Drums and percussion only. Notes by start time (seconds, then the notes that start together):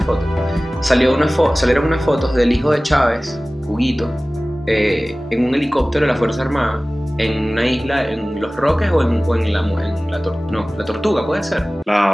0.01 kick, cabasa
0.37 low conga
0.56 cabasa
0.73 kick, low conga, cabasa
1.29 cabasa
1.45 kick, cross-stick, cabasa
2.01 low conga, cabasa
2.18 kick, cabasa
2.73 cabasa
2.90 cabasa
3.45 cabasa
3.63 cabasa
4.18 cabasa
4.34 cabasa
4.71 low conga
4.90 low conga, cabasa
5.06 cabasa
5.62 cabasa
5.79 cabasa
6.15 low conga
6.35 cabasa
6.52 cabasa
7.07 cabasa
7.24 cabasa
7.79 low conga, cabasa
7.96 cabasa
8.52 cabasa
8.68 cabasa
9.24 cabasa
9.41 cabasa
9.96 cabasa
10.13 cabasa
10.49 low conga
10.68 low conga, cabasa
10.85 cabasa
11.41 cabasa
11.58 cabasa